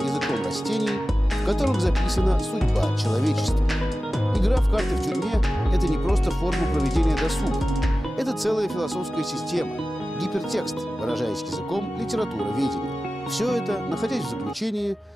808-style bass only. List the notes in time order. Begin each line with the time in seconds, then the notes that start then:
1.09 G#1
1.64 G#2
1.86 G#1
2.18 G#1
2.61 G#2
3.48 G#1
4.13 G#2
4.35 G#1
4.57 F#1
4.90 C#2
5.33 F#1
5.55 A#2
5.65 F#1
6.09 F#1
6.64 C#2
6.80 F#1
6.96 F#1
7.61 F#1
7.83 F#1